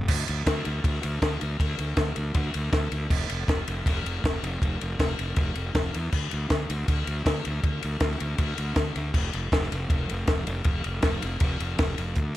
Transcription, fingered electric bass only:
0.09 0.23 D2 medium
0.29 0.43 D2 loud
0.47 0.61 D2 medium
0.66 0.80 D2 loud
0.84 0.98 D2 medium
1.04 1.18 D2 medium
1.22 1.36 D2 medium
1.42 1.56 D2 medium
1.60 1.74 D2 medium
1.79 1.93 D2 medium
1.97 2.11 D2 medium
2.17 2.31 D2 medium
2.35 2.49 D2 medium
2.55 2.69 D2 medium
2.73 2.87 D2 medium
2.92 3.06 D2 medium
3.11 3.25 F1 medium
3.30 3.44 F1 medium
3.48 3.62 F1 medium
3.68 3.82 F1 loud
3.86 4.00 F1 loud
4.05 4.19 F1 medium
4.25 4.38 F1 medium
4.43 4.57 F1 loud
4.62 4.76 F1 medium
4.82 4.95 F1 medium
5.00 5.14 F1 medium
5.19 5.33 F1 medium
5.37 5.51 F1 loud
5.56 5.70 F1 medium
5.75 5.89 F1 loud
5.95 6.09 E2 medium
6.13 6.27 D2 medium
6.33 6.46 D2 medium
6.50 6.65 D2 medium
6.70 6.84 D2 loud
6.88 7.02 D2 medium
7.07 7.21 D2 medium
7.26 7.40 D2 medium
7.47 7.60 D2 medium
7.64 7.78 D2 medium
7.84 7.98 D2 medium
8.01 8.15 D2 medium
8.21 8.35 D2 loud
8.39 8.53 D2 medium
8.58 8.72 D2 medium
8.77 8.91 D2 medium
8.96 9.10 D2 medium
9.14 9.29 F1 medium
9.34 9.48 F1 medium
9.52 9.67 F1 medium
9.72 9.86 F1 loud
9.90 10.04 F1 loud
10.11 10.24 F1 medium
10.28 10.42 F1 medium
10.47 10.61 F1 medium
10.65 10.80 F1 medium
10.86 11.00 F1 medium
11.03 11.18 F1 medium
11.23 11.37 F1 loud
11.41 11.55 F1 medium
11.60 11.75 F1 medium
11.79 11.94 F1 loud
11.98 12.13 F1 medium
12.17 12.32 D2 medium

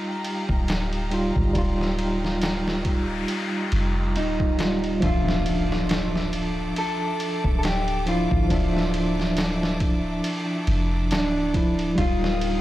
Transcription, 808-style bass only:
0.49 1.31 D1 loud
1.36 1.53 G1 medium
1.55 3.25 D1 medium
3.72 4.18 F1 medium
4.16 4.99 D1 medium
5.02 6.73 D1 loud
7.44 8.27 D1 loud
8.31 8.48 G1 medium
8.50 10.21 D1 loud
10.67 11.12 F1 loud
11.11 11.94 D1 medium
11.98 12.61 D1 loud

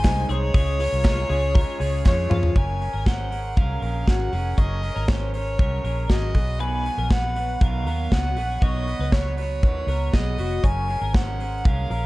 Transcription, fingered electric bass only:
0.04 0.26 C2 loud
0.29 0.51 C2 medium
0.54 0.86 C#2 medium
0.92 1.24 C2 medium
1.30 1.62 C#2 loud
1.80 2.02 C#2 medium
2.06 2.27 F2 loud
2.31 2.52 F2 medium
2.56 2.88 F#1 medium
2.94 3.54 G#1 medium
3.57 3.78 C2 medium
3.82 4.03 A#1 medium
4.07 4.29 G#1 medium
4.33 4.54 F1 medium
4.58 4.90 F#1 medium
4.96 5.56 G#1 medium
5.59 5.81 C2 medium
5.84 6.06 A#1 medium
6.09 6.31 G#1 loud
6.34 6.88 B1 medium
6.98 7.58 A#1 medium
7.61 7.86 B1 medium
7.86 8.08 D#2 medium
8.12 8.36 C#2 medium
8.36 8.58 A#1 medium
8.62 8.94 B1 medium
8.99 9.63 C#2 medium
9.63 9.85 D#2 medium
9.87 10.09 C#2 medium
10.14 10.35 B1 medium
10.38 10.60 F1 medium
10.64 10.96 F#1 medium
11.01 11.62 G#1 medium
11.65 11.87 C2 medium
11.90 12.06 A#1 medium

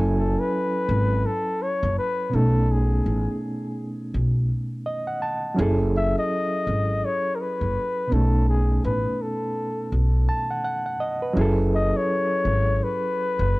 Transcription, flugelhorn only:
0.18 0.41 A4 medium
0.40 1.27 B4 loud
1.26 1.63 A4 medium
1.62 1.97 C#5 medium
1.98 2.36 B4 medium
2.35 2.72 A4 medium
2.71 3.42 G#4 medium
5.97 6.16 E5 medium
6.18 7.07 D#5 loud
7.05 7.37 C#5 medium
7.35 7.42 A#4 medium
7.41 8.15 B4 medium
8.13 8.48 A4 medium
8.49 8.82 G#4 medium
8.85 9.23 B4 medium
9.22 9.93 A4 medium
11.75 11.98 D#5 loud
11.96 12.85 C#5 loud
12.83 13.60 B4 medium

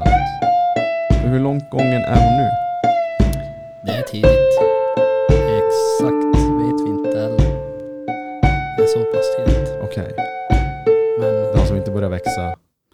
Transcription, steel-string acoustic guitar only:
0.05 0.68 G3 medium
0.05 0.41 G5 loud
0.42 0.76 F5 medium
0.76 1.78 E5 medium
1.10 1.73 G3 medium
1.79 2.14 E5 loud
2.15 2.78 G3 medium
2.15 2.83 F5 loud
2.84 2.98 F5 loud
2.98 4.24 E5 loud
3.20 3.82 G3 medium
3.88 4.04 B4 medium
4.23 4.87 D3 medium
4.23 4.94 C5 loud
4.61 5.30 A4 soft
4.97 6.00 C5 medium
5.29 5.92 D3 medium
5.29 7.39 A4 medium
5.99 8.39 D4 medium
6.33 6.96 D3 medium
7.04 8.39 C5 soft
7.39 8.01 D3 medium
8.08 8.38 F#5 soft
8.43 9.05 D3 medium
8.43 10.17 F#5 medium
8.78 10.86 A4 medium
9.13 11.21 C5 medium
9.46 10.09 D3 medium
10.18 10.49 F#5 medium
10.50 11.13 D3 medium
10.50 12.25 F#5 medium
10.86 12.54 A4 medium
11.22 12.54 C5 medium
11.55 12.18 D3 medium
12.26 12.54 F#5 medium

